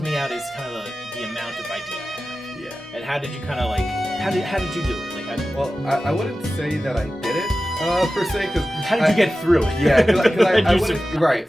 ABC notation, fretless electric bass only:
X:1
M:7/4
L:1/16
Q:1/4=113
K:Blyd
V:1 name="Fretless electric bass" clef=bass
z24 z4 | [K:G#m] G,,2 z G,,2 z6 z D,,2 z C, z G,,2 z F,, z G,, C,2 z3 | E,,2 z B,,,2 z6 z E,2 z E,,3 E,,2 z E,2 =G,,2 A,,,3 |]